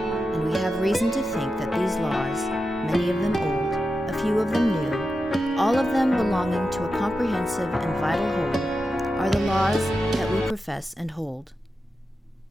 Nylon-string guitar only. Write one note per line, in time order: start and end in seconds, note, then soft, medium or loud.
0.00 0.54 A4 medium
0.55 0.93 C#5 medium
0.95 1.74 C#5 medium
1.74 2.10 B4 medium
2.94 3.34 F4 medium
3.34 4.10 G4 medium
4.55 5.34 D#4 medium
5.34 5.73 C#4 medium
5.73 7.29 D#4 medium
8.54 9.30 C#4 medium
8.54 9.33 C#5 medium
9.35 9.46 C#4 medium
9.35 9.45 C#5 medium
9.75 10.50 A3 medium
9.75 10.50 A4 medium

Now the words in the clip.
and we have reason to think that these laws, many of them old, a few of them new, all of them belonging to a comprehensive and vital whole, are the laws that we profess and hold.